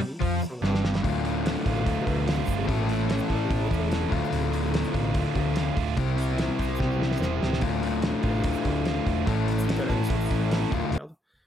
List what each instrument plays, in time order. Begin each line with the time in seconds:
0.00 muted picked electric bass stroke, muted overdriven electric guitar stroke, muted distorted electric guitar stroke
0.20 picked electric bass F2, overdriven electric guitar F3, distorted electric guitar F3, kick, open hi-hat
0.42 muted picked electric bass stroke, muted distorted electric guitar stroke, muted overdriven electric guitar stroke
0.62 picked electric bass G1, distorted electric guitar G2, overdriven electric guitar G2, snare
0.75 snare
0.85 snare
0.95 snare
1.02 picked electric bass D1, overdriven electric guitar D2 A2 D3 A3 F4, distorted electric guitar D2, kick, open hi-hat
1.25 distorted electric guitar A2, open hi-hat
1.45 distorted electric guitar D3, snare, open hi-hat
1.66 picked electric bass A1, distorted electric guitar F4, kick, open hi-hat
1.85 picked electric bass D1, distorted electric guitar A3, kick, open hi-hat
2.05 picked electric bass D2, distorted electric guitar D3, kick, open hi-hat
2.26 distorted electric guitar F4, snare, open hi-hat
2.46 picked electric bass G1, distorted electric guitar A3, kick, open hi-hat
2.65 picked electric bass A1, overdriven electric guitar A2 E3 A3 C#4 E4 A4, distorted electric guitar A2, kick, open hi-hat
2.88 distorted electric guitar A3, open hi-hat
3.07 distorted electric guitar C#4, snare, open hi-hat
3.28 picked electric bass A2, distorted electric guitar A4, kick, open hi-hat
3.50 picked electric bass A1, distorted electric guitar E4, kick, open hi-hat
3.71 picked electric bass E1, distorted electric guitar C#4, kick, open hi-hat
3.90 distorted electric guitar A4, snare, open hi-hat
4.09 picked electric bass D1, overdriven electric guitar D2 A2 D3 A3 F4, distorted electric guitar D2, kick, open hi-hat
4.30 picked electric bass D1, distorted electric guitar D2, open hi-hat
4.51 distorted electric guitar A2, open hi-hat
4.72 distorted electric guitar D3, snare, open hi-hat
4.92 picked electric bass A1, distorted electric guitar F4, kick, open hi-hat
5.13 picked electric bass D1, distorted electric guitar A3, kick, open hi-hat
5.33 picked electric bass D2, distorted electric guitar D3, kick, open hi-hat
5.55 distorted electric guitar F4, snare, open hi-hat
5.76 picked electric bass D1, distorted electric guitar A3, kick, open hi-hat
5.95 picked electric bass C2, distorted electric guitar C3, overdriven electric guitar C3 G3 C4 E4 G4, kick, open hi-hat
6.00 overdriven electric guitar C5
6.16 distorted electric guitar C4, open hi-hat
6.37 distorted electric guitar E4, snare, open hi-hat
6.59 picked electric bass C2, distorted electric guitar C5, kick, open hi-hat
6.79 picked electric bass C2, distorted electric guitar G4, kick, snare
6.99 picked electric bass C2, distorted electric guitar E4, snare
7.11 snare
7.20 picked electric bass E1, distorted electric guitar C5, snare
7.41 picked electric bass D1, distorted electric guitar G4, snare
7.53 snare
7.60 picked electric bass D1, overdriven electric guitar D2 A2 D3 A3 F4, distorted electric guitar D2, kick, open hi-hat
7.82 distorted electric guitar A2, open hi-hat
8.02 distorted electric guitar D3, snare, open hi-hat
8.23 picked electric bass A1, distorted electric guitar F4, kick, open hi-hat
8.44 picked electric bass D1, distorted electric guitar A3, kick, open hi-hat
8.64 picked electric bass D2, distorted electric guitar D3, kick, open hi-hat
8.85 distorted electric guitar F4, snare, open hi-hat
9.06 picked electric bass E1, distorted electric guitar A3, kick, open hi-hat
9.26 picked electric bass A1, overdriven electric guitar A2 E3 A3 C#4 E4 A4, distorted electric guitar A2, kick, open hi-hat
9.47 distorted electric guitar A3, open hi-hat
9.67 distorted electric guitar C#4, snare, open hi-hat
9.89 picked electric bass A2, distorted electric guitar A4, kick, open hi-hat
10.09 picked electric bass A1, distorted electric guitar E4, kick, open hi-hat
10.30 picked electric bass A1, distorted electric guitar C#4, kick, open hi-hat
10.51 distorted electric guitar A4, snare, open hi-hat
10.71 picked electric bass D1, overdriven electric guitar D2 A2 D3 A3 F4, distorted electric guitar D2, kick, open hi-hat
10.91 picked electric bass D1, distorted electric guitar D2, open hi-hat